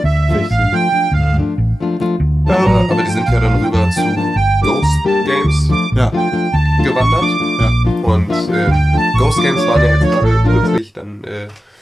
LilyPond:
<<
  \new Staff \with { instrumentName = "Accordion" } { \time 5/8 \key d \minor \tempo 4 = 139 << { e''4 f''8 g''4 | f''8 r2 | r8 a''8 bes''8 a''8 g''8 | f''8. g''16 a''8 g''8 a''8 |
g''8 d'''8 bes''8 a''8 cis'''8 | d'''8 d'''8 r8 g''4 | a''4 cis'''8 d'''4~ | d'''8 r4 e''8 f''8 |
g''8 a''8 cis'''8 d'''4 | r2 r8 | } \\ { r2 r8 | r2 r8 | r2 r8 | r2 r8 |
r2 r8 | r2 r8 | r2 r8 | r2 r8 |
r2 cis''8 | d''8 cis''8 a'8 bes'8 a'8 | } >> }
  \new Staff \with { instrumentName = "Nylon-string guitar" } { \time 5/8 \key d \minor r8 <f a d' f'>8 r8 <f a d' f'>8 <f a d' f'>8 | r8 <f a d' f'>8 r8 <f a d' f'>8 <f a d' f'>8 | r8 <f a d' f'>8 r8 <f a d' f'>8 <f a d' f'>8 | r8 <f bes d' f'>8 r8 <f bes d' f'>8 <f bes d' f'>8 |
r8 <g bes d' g'>8 r8 <g bes d' g'>8 <g bes d' g'>8 | r8 <f a d' f'>8 r8 <f a d' f'>8 <f a d' f'>8 | r8 <f a d' f'>8 r8 <f a d' f'>8 <f a d' f'>8 | r8 <f bes d' f'>8 r8 <f bes d' f'>8 <f bes d' f'>8 |
r8 <f a d' f'>8 r8 <f a d' f'>8 <f a d' f'>8 | r8 <f a d' f'>8 r8 <f a d' f'>8 <f a d' f'>8 | }
  \new Staff \with { instrumentName = "Fingered electric bass" } { \clef bass \time 5/8 \key d \minor d,4 a,,8 r4 | d,4 a,,8 r4 | d,4 a,,8 r4 | bes,,4 f,8 r4 |
g,,4 d,8 r4 | d,4 a,,8 r4 | d,4 a,,8 r4 | bes,,4 f,8 r4 |
d,4 a,,8 r4 | d,4 a,,4. | }
>>